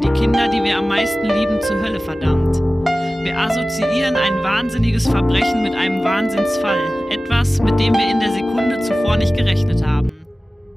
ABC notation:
X:1
M:4/4
L:1/16
Q:"Swing 16ths" 1/4=95
K:F
V:1 name="Grand piano"
z2 g4 e2 d2 c4 z2 | z2 f4 e2 d2 c4 z2 | z2 f4 e2 d2 c4 z2 | z2 g4 e2 d6 z2 |]
V:2 name="Tine electric piano"
[DEGB]12- [DEGB]2 [E,CGA]2- | [E,CGA]12- [E,CGA]2 z2 | [CDFA]16 | [B,DFA]16 |]
V:3 name="Fingered electric bass" clef=bass
C,,2 z12 F,,,2- | F,,,2 z12 A,,,2 | B,,,2 z12 _G,,,2 | G,,,2 z6 z E,,, F,,, G,,,2 A,,, =B,,,2 |]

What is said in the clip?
die Kinder, die wir am meisten lieben, zur Hölle verdammt. Wir assoziieren ein wahnsinniges Verbrechen mit einem Wahnsinnsfall, etwas, mit dem wir in der Sekunde zuvor nicht gerechnet haben.